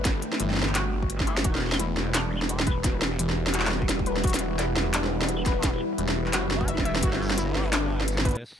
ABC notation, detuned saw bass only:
X:1
M:4/4
L:1/8
Q:"Swing 16ths" 1/4=172
K:Em
V:1 name="Detuned saw bass" clef=bass
G,,, z G,,,3 G,,,3 | E,,,3 E,,,4- E,,,- | E,,, E,,,6 E,,, | E,,,3 E,,,4- E,,,- |
E,,, z E,,,2 F,,,3 E,,, | G,,,3 G,,,4- G,,, |]